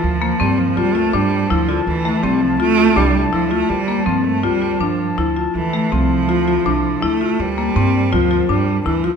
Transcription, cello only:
\new Staff \with { instrumentName = "Cello" } { \clef bass \time 5/4 \key c \mixolydian \tempo 4 = 163 f4 g8 f8 g8 a8 g4 f8 d8 | e4 g8 f8 a4 g4 f8 a8 | g4 f8 a8 g4 f4. r8 | e4 f2. a4 |
g2 f4 g4 e8 f8 | }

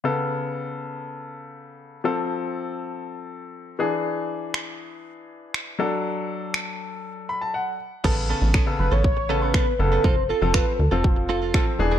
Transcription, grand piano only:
\new Staff \with { instrumentName = "Grand piano" } { \time 4/4 \key a \major \tempo 4 = 120 << { r1 | r1 | r1 | r2 r8 b''16 a''16 fis''4 |
r1 | r1 | } \\ { <cis b a'>1 | <f c' a'>2.~ <f c' a'>8 <e d' gis'>8~ | <e d' gis'>2.~ <e d' gis'>8 <fis d' a'>8~ | <fis d' a'>2.~ <fis d' a'>8 r8 |
<cis b a'>8. r8 <cis b a'>8. r8 <cis b a'>8. r16 <cis b a'>8 | r8. <f c' a'>8. r16 <f c' a'>8. r8 <f c' a'>8 <e d' gis'>8 | } >> }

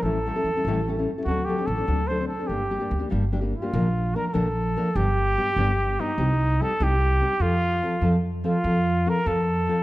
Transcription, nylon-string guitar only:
\new Staff \with { instrumentName = "Nylon-string guitar" } { \time 6/8 \key g \minor \tempo 4. = 98 <a, e g cis' e' a'>16 r16 <g cis' e' a'>16 <g cis' e' a'>16 r16 <g cis' e' a'>16 <a, e g cis' e' a'>16 r16 <g cis' e' a'>16 <g cis' e' a'>16 r16 <g cis' e' a'>16 | <d fis c' d' a'>16 r16 <fis c' d' a'>16 <c' d' a'>16 r16 <c' d' a'>16 <d fis c' d' a'>16 r16 <fis c' d' a'>16 <c' d'>16 r16 <c' d' a'>16 | <g, d g bes d' g'>16 r16 <g bes d' g'>16 <g bes d' g'>16 r16 <g bes d' g'>16 <g, d g bes d' g'>16 r16 <g bes d' g'>16 <g bes d' g'>16 r16 <g bes d' g'>16 | \key bes \major <bes, d f bes d' bes'>16 r8. <f bes d' bes'>16 r16 <bes, d f bes d' bes'>16 r8. <f bes d' bes'>16 r16 |
<g, d g b d' g'>16 r8. <g b d' g'>16 r16 <g, d g b d' g'>16 r8. <g b d' g'>16 r16 | <c g c' ees' g'>16 r8. <g c' ees' g'>16 r16 <c g c' ees' g'>16 r8. <g c' ees' g'>16 r16 | <f c' f' a'>16 r8. <f c' f' a'>16 r16 <f c' f' a'>16 r8. <f c' f' a'>16 r16 | <f c' f' a'>16 r8. <f c' f' a'>16 r16 <f c' f' a'>16 r8. <f c' f' a'>16 r16 | }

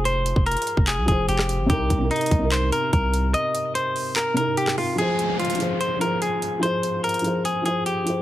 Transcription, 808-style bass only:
\new Staff \with { instrumentName = "808-style bass" } { \clef bass \time 4/4 \key f \minor \tempo 4 = 146 f,,8. f,,8 r8 f,,8 c,16 f,,8 f,,8. aes,,16 | c,8 c,8 r8 c,4 r8 c,4 | r1 | r1 |
r1 | }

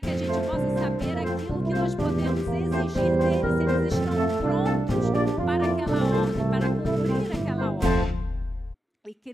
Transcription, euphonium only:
\new Staff \with { instrumentName = "Euphonium" } { \time 2/4 \key f \major \tempo 4 = 123 c'8 a8 d'4 | c'16 bes16 c'8 d'16 e'16 f'8 | d'8 c'8 bes8 a8 | g2 |
c'8 a8 d'4 | c'16 bes16 d'8 f'8 e'8 | d'16 c'16 bes8 a8 c'8 | e'16 d'16 c'8 e'4 |
f'8 r4. | }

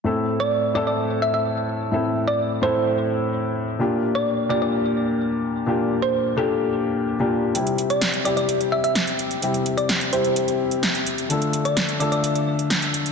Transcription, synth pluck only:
\new Staff \with { instrumentName = "Synth pluck" } { \time 4/4 \key a \phrygian \tempo 4 = 128 r8. d''16 r8 d''16 d''16 r8 e''16 e''16 r4 | r8. d''16 r8 c''4. r4 | r8. d''16 r8 d''16 d''16 r2 | r8. c''16 r8 a'8. r4. r16 |
r8. d''16 r8 d''16 d''16 r8 e''16 e''16 r4 | r8. d''16 r8 c''4. r4 | r8. d''16 r8 d''16 d''16 r2 | }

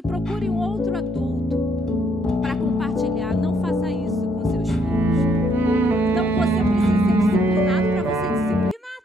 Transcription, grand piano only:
\new Staff \with { instrumentName = "Grand piano" } { \time 3/4 \key a \major \tempo 4 = 83 a,,8 a8 <cis' b'>8 e,8 <cis' b'>8 a8 | b,,8 a8 <d' b'>8 fis,8 <d' b'>8 a8 | \tuplet 3/2 { a,,8 e,8 a8 cis'8 b'8 a'8 b'8 a8 e,8 } | \tuplet 3/2 { b,,8 fis,8 a8 fis'8 d''8 a'8 d''8 a8 fis,8 } | }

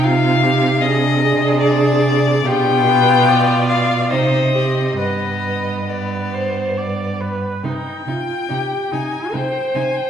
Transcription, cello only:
\new Staff \with { instrumentName = "Cello" } { \clef bass \time 3/4 \key c \minor \tempo 4 = 71 c2. | b,2 c4 | g,2~ g,8. r16 | c8 c8 c8 c8 c8 c8 | }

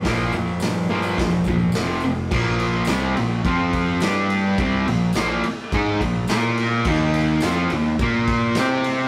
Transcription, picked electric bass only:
\new Staff \with { instrumentName = "Picked electric bass" } { \clef bass \time 4/4 \key bes \major \tempo 4 = 106 bes,,8 f,8 g,4 e,,4 f,,4 | bes,,4 c,8 bes,,8 f,4 g,4 | c,8 bes,,8 bes,,8 r8 aes,8 bes,,8 bes,4 | ees,4 f,8 ees,8 bes,4 c4 | }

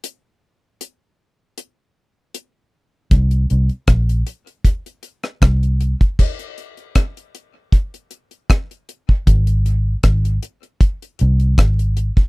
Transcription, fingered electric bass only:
\new Staff \with { instrumentName = "Fingered electric bass" } { \clef bass \time 4/4 \key bes \mixolydian \tempo 4 = 78 r1 | c,8 c,16 r16 bes,,8 r4. c,8. r16 | r1 | aes,,4 aes,,8 r4 c,8 aes,,8. r16 | }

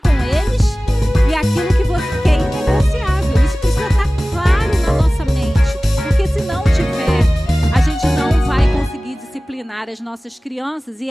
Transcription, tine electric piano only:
\new Staff \with { instrumentName = "Tine electric piano" } { \time 4/4 \key gis \dorian \tempo 4 = 109 r1 | <gis b dis' fis'>8. <gis b dis' fis'>16 r2. | <gis ais cis' eis'>8. <gis ais cis' eis'>16 r2. | <fis ais cis' eis''>8. <fis ais cis' eis'>16 r4. <fis ais cis' eis'>16 <fis ais cis' fis'>8. <fis ais b dis'>8 |
r1 | }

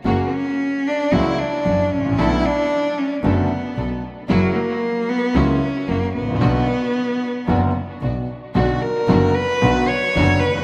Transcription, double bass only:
\new Staff \with { instrumentName = "Double bass" } { \clef bass \time 4/4 \key b \minor \tempo 4 = 113 fis,,8 r4. cis,8 r8 fis,,8 a,,8 | b,,8 r4. fis,,8 r8 b,,8 r8 | fis,,8 r4. cis,8 r8 fis,,8 a,,8 | b,,8 r4. fis,,8 r8 b,,8 r8 |
b,,8 r8 fis,,8 r8 b,,8 r8 fis,,8 r8 | }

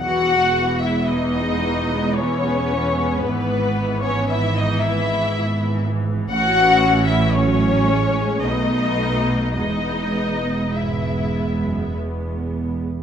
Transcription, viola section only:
\new Staff \with { instrumentName = "Viola section" } { \clef bass \time 3/4 \key e \major \tempo 4 = 56 << { b2.~ | b2. | cis'4 cis'4 b4 | b4 b2 | } \\ { e16 gis16 e16 gis16 e16 gis16 e16 gis16 e16 gis16 e16 gis16 | e16 e16 e16 e16 e16 e16 e16 e16 e16 e16 e16 e16 | e4 fis8 gis8 a4 | gis4 gis4.~ gis16 r16 | } >> }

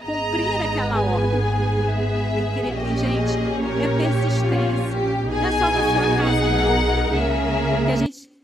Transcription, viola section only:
\new Staff \with { instrumentName = "Viola section" } { \time 3/4 \key gis \minor \tempo 4 = 66 <b gis'>2. | <des' g'>2. | <dis' gis'>2 <ais ais'>4 | }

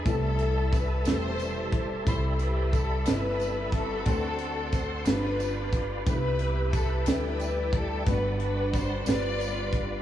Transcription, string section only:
\new Staff \with { instrumentName = "String section" } { \time 6/8 \key g \major \tempo 4. = 60 << { a'4 b'8 c''4 r8 | c''8 b'8 a'8 b'4 a'8~ | a'4 c''8 b'4 r8 | b'4 a'8 b'4 a'8 |
b'8 b'8 c''8 d''4 r8 | } \\ { e'4. <e' g'>4. | <e' g'>4. <e' g'>4 <c' fis'>8~ | <c' fis'>4 r8 <d' f'>4. | <e' g'>4. <e' g'>4. |
<d' fis'>4. <f' b'>4. | } >> }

